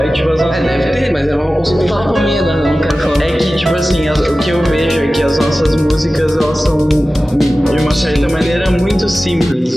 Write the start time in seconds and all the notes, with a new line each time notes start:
Already playing: B1 D3 F#3 B3 D4 F#4 B4 D5 F#5
0.15 C#2
0.39 B1 D3 F#3 B3 E4 E5
0.64 B1 F#4 F#5
0.91 F#1
1.16 F#1
1.41 F#1
1.65 F#1 C#3 F#3 A3
1.91 F#1
2.15 G#1 C#4 C#5
2.41 F#1
2.65 F#1 E4 E5
2.90 D2 D4 A4 D5 E5 F#5, kick, crash
3.03 closed hi-hat
3.15 D2, kick, closed hi-hat
3.28 closed hi-hat
3.40 D2, snare
3.54 closed hi-hat
3.66 D2 F#3 D4 E4 E5, closed hi-hat
3.78 closed hi-hat
3.90 D2, kick, closed hi-hat
4.03 closed hi-hat
4.15 D2, kick, closed hi-hat
4.28 closed hi-hat
4.39 D2 D4 D5, snare
4.53 closed hi-hat
4.63 F#1 G#3 A#3 C#4 E4 F#4 A#4 C#5, kick, closed hi-hat
4.78 closed hi-hat
4.87 A#3 A#4, closed hi-hat
5.13 F#1 A#3 A#4, closed hi-hat
5.28 closed hi-hat
5.40 F#1, snare
5.65 F#1, kick, closed hi-hat
5.78 closed hi-hat
5.90 F#1, kick, closed hi-hat
6.15 F#1, closed hi-hat
6.28 closed hi-hat
6.40 F#1, snare
6.66 F#1, kick, closed hi-hat
6.79 closed hi-hat
6.91 B1 B3 B4 D5 F#5, kick, closed hi-hat
7.15 B1, kick, closed hi-hat
7.28 closed hi-hat
7.40 B1, snare
7.64 B1 F#3 B3 D4, closed hi-hat
7.78 snare, closed hi-hat
7.91 B1, kick, closed hi-hat
8.15 B1, kick, closed hi-hat
8.29 closed hi-hat
8.41 B1, snare
8.65 B1, kick, closed hi-hat
8.79 closed hi-hat
8.89 F#1 F#3 A3 C#4 F#4 A4 C#5, kick, closed hi-hat
9.15 F#1, closed hi-hat
9.29 closed hi-hat
9.41 F#1, snare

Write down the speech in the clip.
tipo, as É, nossas. deve ter, mas eu não consigo Fala por mim, Eduardo, eu não quero falar. É que, tipo assim, as- o que eu vejo é que as nossas músicas, elas são, de uma certa Simples. maneira, muito simples.